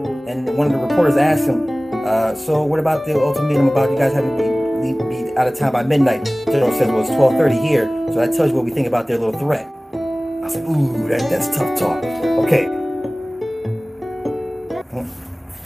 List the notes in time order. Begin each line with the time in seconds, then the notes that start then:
Already playing: A4
0.04 D3 C4
0.12 G4
0.47 A4
0.66 A3
0.70 E4
0.90 D4
1.29 A2
1.68 C4
1.92 A3 F#4
2.54 D3
2.95 D5
3.15 D4 C5
3.36 D5
3.54 F#4 C5
3.76 A2 A4
3.97 E4
4.15 D4
4.19 A4
4.38 D4 A4
5.00 D3 F#4
5.61 A3
6.00 F#4
6.22 A2 A4
6.47 E4 A4
6.61 A3
6.66 D4 F#4
6.84 A3
6.88 D4 F#4
7.08 C4 E4
7.29 C4 E4
7.47 A2 E4
8.07 E3
8.72 E2
9.33 E3 G4
9.93 E2 E4
10.54 E3
10.94 D4
11.18 B2 D4 G4
11.39 D4 G4
11.60 D4 F#4
11.80 E3 D4 F#4
12.02 B3 E4
12.22 B3 E4
12.41 D3 D4 F#4
13.04 D4
13.41 A4
13.65 A2
14.02 F#4
14.25 D4 A4
14.70 F#4 B4